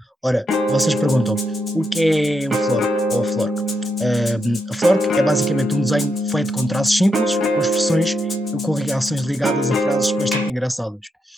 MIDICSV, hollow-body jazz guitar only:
0, 0, Header, 1, 2, 480
1, 0, Start_track
1, 0, Tempo, 576923
1, 423, Time_signature, 4, 2, 24, 8
1, 8735, End_track
2, 0, Start_track
2, 0, Title_t, "Hollow-body jazz guitar"
2, 0, Program_c, 0, 26
2, 404, Note_on_c, 0, 56, 72
2, 417, Note_on_c, 0, 63, 66
2, 432, Note_on_c, 0, 67, 64
2, 445, Note_on_c, 0, 72, 79
2, 2069, Note_off_c, 0, 56, 0
2, 2075, Note_off_c, 0, 63, 0
2, 2083, Note_off_c, 0, 67, 0
2, 2089, Note_off_c, 0, 72, 0
2, 2089, Note_on_c, 0, 56, 74
2, 2097, Note_on_c, 0, 63, 65
2, 2103, Note_on_c, 0, 67, 64
2, 2112, Note_on_c, 0, 72, 79
2, 2309, Note_off_c, 0, 56, 0
2, 2315, Note_off_c, 0, 63, 0
2, 2318, Note_off_c, 0, 67, 0
2, 2319, Note_on_c, 0, 56, 71
2, 2323, Note_off_c, 0, 72, 0
2, 2335, Note_on_c, 0, 63, 68
2, 2347, Note_on_c, 0, 67, 71
2, 2362, Note_on_c, 0, 72, 87
2, 3986, Note_off_c, 0, 56, 0
2, 3994, Note_off_c, 0, 63, 0
2, 4000, Note_off_c, 0, 67, 0
2, 4008, Note_off_c, 0, 72, 0
2, 4011, Note_on_c, 0, 56, 76
2, 4019, Note_on_c, 0, 63, 70
2, 4025, Note_on_c, 0, 67, 69
2, 4033, Note_on_c, 0, 72, 81
2, 4232, Note_off_c, 0, 56, 0
2, 4236, Note_off_c, 0, 63, 0
2, 4239, Note_off_c, 0, 67, 0
2, 4242, Note_on_c, 0, 56, 77
2, 4243, Note_off_c, 0, 72, 0
2, 4257, Note_on_c, 0, 63, 67
2, 4269, Note_on_c, 0, 65, 70
2, 4283, Note_on_c, 0, 72, 81
2, 5908, Note_off_c, 0, 56, 0
2, 5915, Note_off_c, 0, 63, 0
2, 5921, Note_off_c, 0, 65, 0
2, 5928, Note_off_c, 0, 72, 0
2, 5933, Note_on_c, 0, 56, 72
2, 5941, Note_on_c, 0, 63, 65
2, 5947, Note_on_c, 0, 65, 68
2, 5955, Note_on_c, 0, 72, 81
2, 6153, Note_off_c, 0, 56, 0
2, 6157, Note_off_c, 0, 63, 0
2, 6160, Note_off_c, 0, 65, 0
2, 6163, Note_on_c, 0, 56, 72
2, 6164, Note_off_c, 0, 72, 0
2, 6177, Note_on_c, 0, 63, 68
2, 6192, Note_on_c, 0, 65, 69
2, 6204, Note_on_c, 0, 72, 87
2, 7828, Note_off_c, 0, 56, 0
2, 7835, Note_off_c, 0, 63, 0
2, 7843, Note_off_c, 0, 65, 0
2, 7849, Note_off_c, 0, 72, 0
2, 7853, Note_on_c, 0, 56, 63
2, 7860, Note_on_c, 0, 63, 57
2, 7867, Note_on_c, 0, 65, 56
2, 7874, Note_on_c, 0, 70, 67
2, 8069, Note_off_c, 0, 56, 0
2, 8077, Note_off_c, 0, 63, 0
2, 8079, Note_on_c, 0, 56, 72
2, 8080, Note_off_c, 0, 65, 0
2, 8083, Note_off_c, 0, 70, 0
2, 8094, Note_on_c, 0, 63, 72
2, 8107, Note_on_c, 0, 67, 74
2, 8120, Note_on_c, 0, 72, 83
2, 8735, Note_off_c, 0, 56, 0
2, 8735, Note_off_c, 0, 63, 0
2, 8735, Note_off_c, 0, 67, 0
2, 8735, Note_off_c, 0, 72, 0
2, 8735, End_track
0, 0, End_of_file